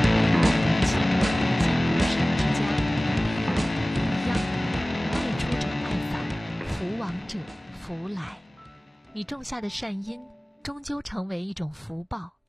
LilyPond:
<<
  \new Staff \with { instrumentName = "Distorted electric guitar" } { \time 4/4 \key a \major \tempo 4 = 153 <a, e a cis' e'>8 <a cis' e'>8 <a, e a cis' e'>4 <fis a cis' fis'>8 <a cis' fis'>8 <fis a cis' fis'>8 <a cis' fis'>8 | <e gis b e'>8 <gis b e'>8 <e gis b e'>4 <d a d' fis'>8 <a d' fis'>8 <d a d' fis'>8 <a d' fis'>8 | <a, e a cis' e'>8 <a cis' e'>8 <a, e a cis' e'>4 <fis a cis' fis'>8 <a cis' fis'>8 <fis a cis' fis'>8 <a cis' fis'>8 | <e gis b e'>8 <gis b e'>8 <e gis b e'>4 <d a d' fis'>8 <a d' fis'>8 <d a d' fis'>8 <a d' fis'>8 |
<a, e a cis' e'>8 <a cis' e'>8 <a, e a cis' e'>4 <fis a cis' fis'>8 <a cis' fis'>8 <fis a cis' fis'>8 <a cis' fis'>8 | <e gis b e'>8 <gis b e'>8 <e gis b e'>4 <d a d' fis'>8 <a d' fis'>8 <d a d' fis'>8 <a d' fis'>8 | <a, e a cis' e'>8 <a cis' e'>8 <a, e a cis' e'>4 <fis, cis fis a cis'>8 <fis a cis'>8 <b, fis b dis'>8 <fis b dis'>8 | }
  \new Staff \with { instrumentName = "Fingered electric bass" } { \clef bass \time 4/4 \key a \major a,,8. e,8 r16 gis,,16 r16 fis,,16 fis,,16 r16 fis,8. cis,16 r16 | e,,8. e,8 r16 e,8 d,16 cis,8 r16 a,,8 r16 fis,16 | a,,8. e,8 r16 gis,,16 r16 fis,,16 fis,,16 r16 fis,16 cis,8 e,8 | e,,8. e,8 r16 cis,8 d,16 cis,8 r16 a,,8 r16 e,16 |
a,,8. e,8 r16 g,,16 r16 fis,,16 fis,,16 r16 fis,8. b,,16 r16 | e,,8. e,8 r16 cis,8 d,16 cis,8 r16 a,,8 r16 b,,16 | a,,8. e,8 r16 cis,16 r16 fis,,16 fis,,16 r16 ais,,16 b,,8 fis,16 r16 | }
  \new DrumStaff \with { instrumentName = "Drums" } \drummode { \time 4/4 <bd tomfh>8 tomfh8 <bd sn tomfh>8 <tomfh toml>8 <bd tomfh toml>16 tomfh8 tomfh16 <bd sn>16 tomfh16 <tomfh toml>16 toml16 | <bd tomfh>4 <bd sn tomfh>8 <tomfh toml>8 <bd tomfh>16 tomfh8 tomfh16 bd16 tomfh16 <tomfh toml>16 toml16 | <bd tomfh>8 tomfh8 <bd sn tomfh>8 <tomfh toml>8 <bd tomfh toml>16 tomfh8 tomfh16 <bd sn>16 tomfh16 <tomfh toml>16 toml16 | <bd tomfh>4 <bd sn tomfh>8 <tomfh toml>8 <bd tomfh>16 tomfh8 tomfh16 bd16 tomfh16 <tomfh toml>16 toml16 |
<bd tomfh>8 tomfh8 <bd sn tomfh>8 <tomfh toml>8 <bd tomfh toml>16 tomfh8 tomfh16 <bd sn>16 tomfh16 <tomfh toml>16 toml16 | <bd tomfh>4 <bd sn tomfh>8 <tomfh toml>8 <bd tomfh>16 tomfh8 tomfh16 bd16 tomfh16 <tomfh toml>16 toml16 | <bd tomfh>8 tomfh8 <bd sn tomfh>8 <tomfh toml>8 <bd tomfh toml>16 tomfh8 tomfh16 <bd sn>8 tomfh8 | }
>>